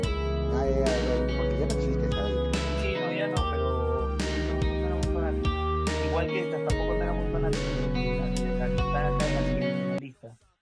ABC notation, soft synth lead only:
X:1
M:4/4
L:1/8
Q:1/4=72
K:C#dor
V:1 name="Soft synth lead"
G2 B2 B4 | A A =G2 G2 A2 | G2 B2 B2 c2 |]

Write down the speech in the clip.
Ah, ya, pero- porque ya no existe esa galleta, creo. Sí, no, ya no, pero no, no, no era muy fanático. Igual que estas, tampoco no era muy fanático de, la, de las que están acá en la siguiente, en la lista.